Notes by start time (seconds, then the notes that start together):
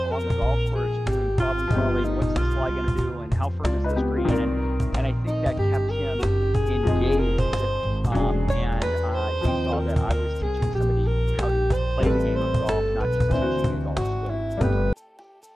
Already playing: F2 F3 C4 D#4 C5 G5
0.09 A#4, cajon slap
0.30 cajon bass
0.42 A#1
0.62 cajon slap
0.74 G#4, cajon slap
0.95 cajon slap
1.06 G#1 G4, cajon slap
1.26 cajon slap
1.38 F4, cajon bass
1.60 cajon slap
1.67 G1 F3 G#3, cajon bass
1.72 D#4 G4
1.76 B3
1.90 cajon slap
2.03 D#4, cajon slap
2.22 cajon bass
2.35 B1 F4, cajon slap
2.55 cajon slap
2.67 C2, cajon slap
2.88 cajon bass
2.99 D2, cajon bass
3.19 cajon slap
3.32 F2, cajon bass
3.52 cajon slap
3.64 C#2 F4 D5, cajon slap
3.84 D#4 B4, cajon slap
3.96 B3 G4, cajon slap
4.17 F4, cajon slap
4.25 C2 D#3 C4, cajon bass
4.30 A#4 D5
4.49 cajon slap
4.62 cajon slap
4.80 cajon bass
4.93 A#1, cajon slap
5.14 cajon slap
5.25 D#4, cajon slap
5.46 muted upright bass stroke, cajon bass
5.57 G1 G4
5.78 cajon slap
5.90 A#4, cajon slap
6.11 cajon slap
6.19 F#4 G4
6.23 F#1, cajon slap
6.42 cajon slap
6.54 G#4, cajon bass
6.76 cajon slap
6.83 F1 F3 C4, cajon bass
6.88 D#4 G#4
7.18 A#4, cajon slap
7.38 C5, cajon bass
7.52 G1, cajon slap
7.72 cajon slap
7.83 G#1, cajon slap
8.04 cajon bass
8.12 E1 F#3 C#4, cajon bass
8.16 D4 G#4
8.37 cajon slap
8.48 C#5, cajon bass
8.70 cajon slap
8.80 E2 B4, cajon slap
9.01 cajon slap
9.09 B4
9.13 C5, cajon slap
9.34 cajon slap
9.41 D#2 F3 C4
9.45 D#4 G5, cajon bass
9.73 A4
9.78 A#4, cajon slap
9.96 cajon bass
10.08 D2 A#4, cajon slap
10.30 cajon slap
10.41 C2 G#4, cajon slap
10.62 cajon bass
10.73 A#1 G4, cajon slap
10.94 cajon slap
11.06 A#4, cajon slap
11.27 cajon slap
11.38 A#1 G4, cajon slap
11.58 cajon slap
11.70 C5, cajon bass
11.92 cajon slap
11.99 A1 G3 A3, cajon bass
12.03 C4 A4 B4
12.23 cajon slap
12.36 C5, cajon slap
12.54 cajon bass
12.67 G1 A4, cajon slap
12.88 cajon slap
12.99 B1 B4, cajon slap
13.20 cajon bass
13.29 D2 E3 C4, cajon bass
13.33 D4 E4 C5
13.42 F#4
13.52 cajon slap
13.64 cajon bass
13.84 cajon slap
13.96 G#1 F#4, cajon slap
14.16 cajon slap
14.29 E4, cajon slap
14.50 cajon slap
14.57 G1 G3 A3 B4, cajon bass
14.62 B3 G4
14.81 cajon slap